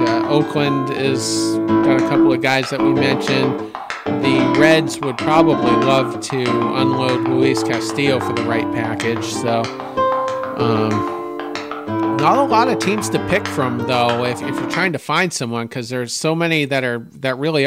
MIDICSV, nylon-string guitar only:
0, 0, Header, 1, 3, 480
1, 0, Start_track
1, 0, Tempo, 318810
1, 601, Time_signature, 4, 2, 24, 8
1, 22439, End_track
2, 0, Start_track
2, 0, Title_t, "Nylon-string guitar"
2, 0, Program_c, 0, 24
2, 0, Note_on_c, 0, 52, 57
2, 0, Note_on_c, 0, 55, 42
2, 0, Note_on_c, 0, 62, 78
2, 0, Note_on_c, 0, 64, 89
2, 124, Note_on_c, 0, 47, 61
2, 348, Note_off_c, 0, 47, 0
2, 354, Note_on_c, 0, 48, 54
2, 365, Note_off_c, 0, 62, 0
2, 365, Note_off_c, 0, 64, 0
2, 374, Note_on_c, 0, 66, 76
2, 566, Note_off_c, 0, 52, 0
2, 596, Note_on_c, 0, 50, 75
2, 597, Note_off_c, 0, 48, 0
2, 601, Note_off_c, 0, 55, 0
2, 612, Note_off_c, 0, 66, 0
2, 612, Note_on_c, 0, 67, 83
2, 826, Note_on_c, 0, 57, 56
2, 839, Note_off_c, 0, 67, 0
2, 857, Note_on_c, 0, 67, 61
2, 961, Note_off_c, 0, 67, 0
2, 984, Note_on_c, 0, 65, 78
2, 1448, Note_off_c, 0, 65, 0
2, 1454, Note_on_c, 0, 67, 78
2, 1525, Note_off_c, 0, 57, 0
2, 1559, Note_off_c, 0, 50, 0
2, 1561, Note_on_c, 0, 45, 67
2, 1568, Note_off_c, 0, 67, 0
2, 1570, Note_on_c, 0, 52, 42
2, 1580, Note_on_c, 0, 57, 44
2, 1583, Note_on_c, 0, 69, 77
2, 1591, Note_on_c, 0, 61, 42
2, 1782, Note_off_c, 0, 52, 0
2, 1800, Note_on_c, 0, 52, 60
2, 2028, Note_off_c, 0, 61, 0
2, 2046, Note_on_c, 0, 61, 44
2, 2289, Note_off_c, 0, 57, 0
2, 2305, Note_on_c, 0, 57, 44
2, 2492, Note_off_c, 0, 52, 0
2, 2495, Note_off_c, 0, 61, 0
2, 2505, Note_off_c, 0, 57, 0
2, 2508, Note_off_c, 0, 45, 0
2, 2526, Note_on_c, 0, 45, 84
2, 2529, Note_on_c, 0, 52, 77
2, 2533, Note_off_c, 0, 69, 0
2, 2539, Note_on_c, 0, 57, 77
2, 2541, Note_on_c, 0, 61, 81
2, 2542, Note_on_c, 0, 64, 80
2, 2738, Note_off_c, 0, 64, 0
2, 2754, Note_off_c, 0, 45, 0
2, 2754, Note_off_c, 0, 61, 0
2, 2756, Note_off_c, 0, 52, 0
2, 2756, Note_on_c, 0, 64, 55
2, 2761, Note_off_c, 0, 57, 0
2, 2772, Note_on_c, 0, 61, 53
2, 2781, Note_on_c, 0, 57, 45
2, 2989, Note_off_c, 0, 64, 0
2, 2992, Note_off_c, 0, 57, 0
2, 2997, Note_off_c, 0, 61, 0
2, 2997, Note_on_c, 0, 52, 59
2, 3010, Note_on_c, 0, 57, 56
2, 3017, Note_on_c, 0, 61, 59
2, 3022, Note_on_c, 0, 64, 64
2, 3216, Note_off_c, 0, 64, 0
2, 3221, Note_off_c, 0, 61, 0
2, 3230, Note_off_c, 0, 52, 0
2, 3234, Note_on_c, 0, 64, 50
2, 3236, Note_off_c, 0, 57, 0
2, 3239, Note_on_c, 0, 61, 50
2, 3253, Note_on_c, 0, 57, 46
2, 3466, Note_off_c, 0, 57, 0
2, 3468, Note_off_c, 0, 64, 0
2, 3471, Note_off_c, 0, 61, 0
2, 4189, Note_on_c, 0, 64, 53
2, 4197, Note_on_c, 0, 61, 46
2, 4217, Note_on_c, 0, 57, 47
2, 4426, Note_off_c, 0, 64, 0
2, 4430, Note_off_c, 0, 61, 0
2, 4440, Note_off_c, 0, 57, 0
2, 4444, Note_on_c, 0, 43, 76
2, 4450, Note_on_c, 0, 55, 84
2, 4451, Note_on_c, 0, 50, 82
2, 4465, Note_on_c, 0, 58, 89
2, 4468, Note_on_c, 0, 69, 95
2, 4469, Note_on_c, 0, 62, 92
2, 4655, Note_off_c, 0, 69, 0
2, 4669, Note_off_c, 0, 62, 0
2, 4673, Note_off_c, 0, 43, 0
2, 4673, Note_on_c, 0, 69, 55
2, 4676, Note_off_c, 0, 55, 0
2, 4677, Note_off_c, 0, 50, 0
2, 4677, Note_off_c, 0, 58, 0
2, 4687, Note_on_c, 0, 62, 46
2, 4695, Note_on_c, 0, 58, 52
2, 4701, Note_on_c, 0, 55, 47
2, 4903, Note_off_c, 0, 55, 0
2, 4906, Note_off_c, 0, 58, 0
2, 4908, Note_off_c, 0, 69, 0
2, 4915, Note_off_c, 0, 62, 0
2, 4921, Note_on_c, 0, 55, 61
2, 4924, Note_on_c, 0, 58, 65
2, 4936, Note_on_c, 0, 62, 62
2, 4944, Note_on_c, 0, 69, 67
2, 5136, Note_off_c, 0, 69, 0
2, 5148, Note_off_c, 0, 62, 0
2, 5152, Note_off_c, 0, 55, 0
2, 5153, Note_off_c, 0, 58, 0
2, 5154, Note_on_c, 0, 69, 57
2, 5166, Note_on_c, 0, 62, 52
2, 5172, Note_on_c, 0, 58, 46
2, 5187, Note_on_c, 0, 55, 49
2, 5377, Note_off_c, 0, 55, 0
2, 5386, Note_off_c, 0, 62, 0
2, 5388, Note_off_c, 0, 58, 0
2, 5388, Note_off_c, 0, 69, 0
2, 6109, Note_on_c, 0, 69, 59
2, 6124, Note_on_c, 0, 62, 59
2, 6138, Note_on_c, 0, 58, 51
2, 6139, Note_on_c, 0, 55, 48
2, 6345, Note_off_c, 0, 69, 0
2, 6353, Note_off_c, 0, 62, 0
2, 6354, Note_off_c, 0, 55, 0
2, 6357, Note_on_c, 0, 48, 77
2, 6360, Note_off_c, 0, 58, 0
2, 6366, Note_on_c, 0, 52, 82
2, 6372, Note_on_c, 0, 55, 84
2, 6381, Note_on_c, 0, 62, 83
2, 6386, Note_on_c, 0, 64, 92
2, 6444, Note_off_c, 0, 52, 0
2, 6455, Note_off_c, 0, 55, 0
2, 6459, Note_off_c, 0, 62, 0
2, 6462, Note_on_c, 0, 52, 52
2, 6468, Note_off_c, 0, 64, 0
2, 6473, Note_on_c, 0, 55, 60
2, 6477, Note_on_c, 0, 62, 58
2, 6486, Note_on_c, 0, 64, 60
2, 6519, Note_off_c, 0, 52, 0
2, 6521, Note_off_c, 0, 62, 0
2, 6529, Note_off_c, 0, 55, 0
2, 6536, Note_off_c, 0, 64, 0
2, 6537, Note_on_c, 0, 52, 72
2, 6539, Note_on_c, 0, 62, 80
2, 6547, Note_on_c, 0, 55, 76
2, 6554, Note_on_c, 0, 64, 76
2, 6584, Note_off_c, 0, 48, 0
2, 6587, Note_off_c, 0, 52, 0
2, 6592, Note_off_c, 0, 55, 0
2, 6597, Note_off_c, 0, 62, 0
2, 6598, Note_off_c, 0, 64, 0
2, 6602, Note_on_c, 0, 48, 95
2, 6605, Note_on_c, 0, 52, 90
2, 6610, Note_on_c, 0, 55, 90
2, 6615, Note_on_c, 0, 62, 93
2, 6616, Note_on_c, 0, 64, 98
2, 6828, Note_off_c, 0, 64, 0
2, 6832, Note_off_c, 0, 48, 0
2, 6834, Note_off_c, 0, 52, 0
2, 6836, Note_off_c, 0, 55, 0
2, 6838, Note_off_c, 0, 62, 0
2, 6847, Note_on_c, 0, 64, 58
2, 6861, Note_on_c, 0, 62, 55
2, 6877, Note_on_c, 0, 55, 52
2, 7314, Note_off_c, 0, 64, 0
2, 7315, Note_off_c, 0, 55, 0
2, 7321, Note_off_c, 0, 62, 0
2, 7812, Note_on_c, 0, 52, 57
2, 7824, Note_on_c, 0, 55, 63
2, 7827, Note_on_c, 0, 62, 65
2, 7840, Note_on_c, 0, 64, 61
2, 8035, Note_off_c, 0, 64, 0
2, 8037, Note_off_c, 0, 52, 0
2, 8042, Note_off_c, 0, 55, 0
2, 8044, Note_off_c, 0, 62, 0
2, 8053, Note_on_c, 0, 64, 52
2, 8067, Note_on_c, 0, 62, 51
2, 8079, Note_on_c, 0, 55, 47
2, 8277, Note_off_c, 0, 64, 0
2, 8284, Note_off_c, 0, 62, 0
2, 8290, Note_off_c, 0, 55, 0
2, 8291, Note_on_c, 0, 50, 79
2, 8303, Note_on_c, 0, 57, 89
2, 8312, Note_on_c, 0, 62, 79
2, 8324, Note_on_c, 0, 65, 81
2, 8368, Note_off_c, 0, 50, 0
2, 8372, Note_off_c, 0, 57, 0
2, 8379, Note_off_c, 0, 62, 0
2, 8379, Note_off_c, 0, 65, 0
2, 8386, Note_on_c, 0, 50, 54
2, 8390, Note_on_c, 0, 57, 58
2, 8397, Note_on_c, 0, 62, 58
2, 8397, Note_on_c, 0, 65, 55
2, 8436, Note_off_c, 0, 50, 0
2, 8440, Note_off_c, 0, 57, 0
2, 8441, Note_off_c, 0, 62, 0
2, 8448, Note_off_c, 0, 65, 0
2, 8454, Note_on_c, 0, 50, 61
2, 8458, Note_on_c, 0, 57, 65
2, 8459, Note_on_c, 0, 62, 72
2, 8466, Note_on_c, 0, 65, 72
2, 8501, Note_off_c, 0, 50, 0
2, 8506, Note_off_c, 0, 57, 0
2, 8511, Note_off_c, 0, 62, 0
2, 8518, Note_off_c, 0, 65, 0
2, 8519, Note_on_c, 0, 50, 79
2, 8525, Note_on_c, 0, 57, 89
2, 8529, Note_on_c, 0, 62, 87
2, 8536, Note_on_c, 0, 65, 97
2, 8750, Note_off_c, 0, 50, 0
2, 8753, Note_off_c, 0, 57, 0
2, 8755, Note_off_c, 0, 62, 0
2, 8758, Note_off_c, 0, 65, 0
2, 8777, Note_on_c, 0, 65, 58
2, 8787, Note_on_c, 0, 62, 51
2, 8801, Note_on_c, 0, 57, 49
2, 9224, Note_off_c, 0, 57, 0
2, 9227, Note_off_c, 0, 62, 0
2, 9238, Note_off_c, 0, 65, 0
2, 9719, Note_on_c, 0, 50, 52
2, 9738, Note_on_c, 0, 57, 61
2, 9744, Note_on_c, 0, 62, 60
2, 9750, Note_on_c, 0, 65, 62
2, 9934, Note_off_c, 0, 65, 0
2, 9949, Note_off_c, 0, 50, 0
2, 9951, Note_off_c, 0, 62, 0
2, 9952, Note_on_c, 0, 65, 58
2, 9959, Note_off_c, 0, 57, 0
2, 9969, Note_on_c, 0, 62, 44
2, 9980, Note_on_c, 0, 57, 43
2, 10186, Note_off_c, 0, 65, 0
2, 10195, Note_off_c, 0, 62, 0
2, 10198, Note_on_c, 0, 45, 68
2, 10200, Note_off_c, 0, 57, 0
2, 10206, Note_on_c, 0, 64, 76
2, 10454, Note_on_c, 0, 57, 39
2, 10464, Note_on_c, 0, 61, 36
2, 11160, Note_off_c, 0, 64, 0
2, 11171, Note_on_c, 0, 69, 93
2, 11639, Note_off_c, 0, 45, 0
2, 11646, Note_on_c, 0, 46, 51
2, 11882, Note_off_c, 0, 46, 0
2, 11894, Note_on_c, 0, 45, 49
2, 12097, Note_off_c, 0, 57, 0
2, 12102, Note_off_c, 0, 61, 0
2, 12122, Note_on_c, 0, 43, 71
2, 12125, Note_off_c, 0, 69, 0
2, 12126, Note_off_c, 0, 45, 0
2, 12135, Note_on_c, 0, 67, 86
2, 12136, Note_on_c, 0, 50, 43
2, 12143, Note_on_c, 0, 58, 45
2, 12153, Note_on_c, 0, 62, 45
2, 12374, Note_off_c, 0, 67, 0
2, 12374, Note_on_c, 0, 65, 73
2, 12617, Note_off_c, 0, 62, 0
2, 12623, Note_on_c, 0, 62, 61
2, 12711, Note_off_c, 0, 65, 0
2, 12730, Note_on_c, 0, 64, 55
2, 12820, Note_off_c, 0, 62, 0
2, 12841, Note_on_c, 0, 62, 59
2, 13301, Note_off_c, 0, 64, 0
2, 13561, Note_on_c, 0, 45, 56
2, 13575, Note_off_c, 0, 62, 0
2, 13783, Note_off_c, 0, 45, 0
2, 13789, Note_on_c, 0, 46, 56
2, 14012, Note_off_c, 0, 43, 0
2, 14022, Note_off_c, 0, 46, 0
2, 14022, Note_off_c, 0, 58, 0
2, 14028, Note_on_c, 0, 48, 70
2, 14084, Note_on_c, 0, 67, 85
2, 14766, Note_on_c, 0, 62, 42
2, 15005, Note_off_c, 0, 67, 0
2, 15011, Note_on_c, 0, 72, 96
2, 15467, Note_off_c, 0, 48, 0
2, 15473, Note_on_c, 0, 47, 57
2, 15703, Note_off_c, 0, 47, 0
2, 15709, Note_on_c, 0, 48, 56
2, 15927, Note_off_c, 0, 50, 0
2, 15934, Note_off_c, 0, 62, 0
2, 15943, Note_on_c, 0, 50, 71
2, 15948, Note_off_c, 0, 72, 0
2, 15954, Note_off_c, 0, 48, 0
2, 15954, Note_on_c, 0, 69, 89
2, 15960, Note_on_c, 0, 57, 45
2, 15969, Note_on_c, 0, 62, 45
2, 16115, Note_off_c, 0, 69, 0
2, 16133, Note_on_c, 0, 69, 63
2, 16196, Note_off_c, 0, 69, 0
2, 16210, Note_on_c, 0, 67, 77
2, 16438, Note_off_c, 0, 67, 0
2, 16444, Note_on_c, 0, 65, 63
2, 16665, Note_off_c, 0, 62, 0
2, 16683, Note_on_c, 0, 62, 39
2, 17377, Note_off_c, 0, 62, 0
2, 17395, Note_on_c, 0, 62, 41
2, 17402, Note_off_c, 0, 65, 0
2, 17849, Note_off_c, 0, 62, 0
2, 17869, Note_on_c, 0, 45, 73
2, 17873, Note_off_c, 0, 50, 0
2, 17883, Note_on_c, 0, 64, 85
2, 18120, Note_off_c, 0, 57, 0
2, 18126, Note_on_c, 0, 57, 42
2, 18133, Note_on_c, 0, 61, 44
2, 18583, Note_off_c, 0, 61, 0
2, 18601, Note_on_c, 0, 61, 40
2, 18820, Note_off_c, 0, 64, 0
2, 18826, Note_on_c, 0, 69, 88
2, 19303, Note_off_c, 0, 45, 0
2, 19309, Note_on_c, 0, 46, 55
2, 19552, Note_off_c, 0, 46, 0
2, 19558, Note_on_c, 0, 45, 57
2, 19773, Note_off_c, 0, 61, 0
2, 19775, Note_off_c, 0, 57, 0
2, 19782, Note_off_c, 0, 69, 0
2, 19788, Note_on_c, 0, 67, 91
2, 19800, Note_off_c, 0, 45, 0
2, 19809, Note_on_c, 0, 43, 72
2, 19818, Note_on_c, 0, 50, 51
2, 19826, Note_on_c, 0, 58, 46
2, 19834, Note_on_c, 0, 62, 48
2, 20036, Note_off_c, 0, 58, 0
2, 20054, Note_on_c, 0, 58, 43
2, 20060, Note_off_c, 0, 62, 0
2, 20066, Note_on_c, 0, 62, 46
2, 20538, Note_off_c, 0, 62, 0
2, 20544, Note_on_c, 0, 62, 41
2, 20755, Note_off_c, 0, 67, 0
2, 20763, Note_on_c, 0, 70, 92
2, 21698, Note_off_c, 0, 43, 0
2, 21699, Note_off_c, 0, 62, 0
2, 21700, Note_off_c, 0, 58, 0
2, 21717, Note_on_c, 0, 62, 85
2, 21723, Note_off_c, 0, 70, 0
2, 21723, Note_on_c, 0, 48, 74
2, 21730, Note_off_c, 0, 50, 0
2, 21739, Note_on_c, 0, 52, 50
2, 21746, Note_on_c, 0, 55, 50
2, 22439, Note_off_c, 0, 48, 0
2, 22439, Note_off_c, 0, 52, 0
2, 22439, Note_off_c, 0, 55, 0
2, 22439, Note_off_c, 0, 62, 0
2, 22439, End_track
3, 0, Start_track
3, 0, Title_t, "Muted nylon-string guitar strokes"
3, 3476, Note_on_c, 9, 29, 66
3, 3626, Note_off_c, 9, 29, 0
3, 5392, Note_on_c, 9, 29, 69
3, 5542, Note_off_c, 9, 29, 0
3, 7323, Note_on_c, 9, 29, 66
3, 7473, Note_off_c, 9, 29, 0
3, 9242, Note_on_c, 9, 29, 60
3, 9392, Note_off_c, 9, 29, 0
3, 22439, End_track
0, 0, End_of_file